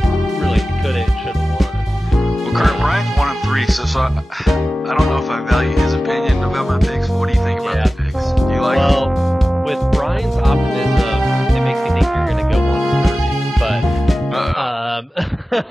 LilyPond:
<<
  \new Staff \with { instrumentName = "String section" } { \time 4/4 \key f \minor \tempo 4 = 115 <g' g''>1 | <aes' aes''>1 | r8 <ees' ees''>8 r8 <ees' ees''>8 r8 <ees' ees''>8 <ees' ees''>8 r8 | r1 |
r1 | <g' g''>2.~ <g' g''>8 r8 | <aes' aes''>2.~ <aes' aes''>8 r8 | }
  \new Staff \with { instrumentName = "Grand piano" } { \time 4/4 \key f \minor r1 | r1 | r1 | r1 |
r1 | r1 | r2 r8 f''8 ees''8 des''8 | }
  \new Staff \with { instrumentName = "Grand piano" } { \time 4/4 \key f \minor <f aes ees' ges' g'>1 | <f bes des' aes'>1 | r8 <ees bes des' g'>8 r8 <ees bes des' g'>8 r8 <ees bes des' g'>8 <ees bes des' g'>8 r8 | <des ges bes f'>1 |
<c f aes ees'>1 | <c g bes d' ees'>1 | <des aes bes f'>2~ <des aes bes f'>8 <des aes bes f'>4. | }
  \new Staff \with { instrumentName = "Trombone" } { \time 4/4 \key f \minor r1 | r1 | r2. r8 bes8 | ges8 aes8 bes8 bes8 bes4 r8 c'8~ |
c'2.~ c'8 bes8~ | bes8 aes8 g4 bes4 f'8 ees'8 | f'4. r2 r8 | }
  \new Staff \with { instrumentName = "Fingered electric bass" } { \clef bass \time 4/4 \key f \minor f,,8 r16 f,16 r16 f,,16 f,8 r8 ees,8 r16 aes,,16 aes,,16 a,,16 | bes,,8 r16 bes,16 r16 bes,,16 bes,8 r8 aes,8 r16 ees,16 des,16 d,16 | r8 ees,8 r8 ees,8 r8 ees,8 ees,8 r8 | ges,,8 r16 ges,16 r16 ges,,16 ges,8 ges,8 r16 ees,16 r16 des,16 ees,,16 e,,16 |
f,,8 r16 f,16 r16 f,,16 f,8 f,8 r16 c,16 r16 bes,,16 bes,,16 b,,16 | c,8 r16 c16 r16 c,16 c8 c8 r16 f,16 r16 ees,16 b,,16 c,16 | des,8 r16 des16 r16 des,16 des8 r16 bes,16 ees,16 des,16 r16 des16 r16 e,,16 | }
  \new DrumStaff \with { instrumentName = "Drums" } \drummode { \time 4/4 <hh bd>8 hho8 <hh bd sn>8 hho8 <hh bd>8 hho8 <hh bd sn>8 hho8 | <hh bd>8 hho8 <hh bd sn>8 hho8 <hh bd>8 hho8 <hh bd sn>8 hho8 | r8 <cymc bd sn>8 r8 <bd sn>8 r8 <bd sn>8 <cymc bd sn>4 | <cymc bd>8 hho16 hh16 <hh bd sn>8 hho16 hh16 <hh bd>8 hho16 hh16 <hh bd sn>8 hho16 hh16 |
<hh bd>8 hho16 hh16 <hh bd sn>8 hho16 hh16 <hh bd>8 hho16 hh16 <hh bd sn>8 hho16 hh16 | <hh bd>8 hho16 hh16 <hh bd sn>8 hho16 hh16 <hh bd>8 hho16 hh16 <hh bd sn>8 hho16 hh16 | <hh bd>8 hho16 hh16 <hh bd sn>8 hho16 hh16 <hh bd>8 hho16 hh16 <hh bd sn>8 hho16 hh16 | }
>>